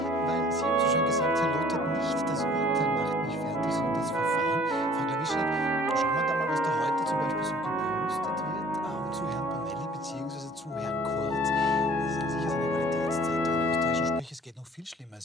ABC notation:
X:1
M:3/4
L:1/8
Q:1/4=102
K:C#m
V:1 name="Trumpet"
e6- | e6 | z2 e2 e2 | z2 d2 d2 |
d2 c2 d2 | z2 e2 e2 | e2 a2 g2 | c2 e4 |]
V:2 name="Flugelhorn"
G2 c2 B2 | E2 G3 z | E2 B2 A2 | =G2 ^B2 ^A2 |
D2 F2 D2 | C4- C z | C6- | C6 |]
V:3 name="French horn"
B,6- | B,6 | z2 C2 C2 | z2 C2 C2 |
^B,2 C2 B,2 | z2 C2 C2 | G,6- | G,6 |]
V:4 name="Trombone"
C B, A, G, E D | C2 B, C B, D | C B, C E C z | D C ^B, ^A, D C |
^B, G, F,4 | E,4- E, z | E,6- | E,6 |]
V:5 name="Tuba" clef=bass
E,,6 | G,,,6 | A,,,2 z4 | D,,2 z4 |
G,,,2 A,,,2 G,,,2 | C,,2 z4 | C,,6 | E,,6 |]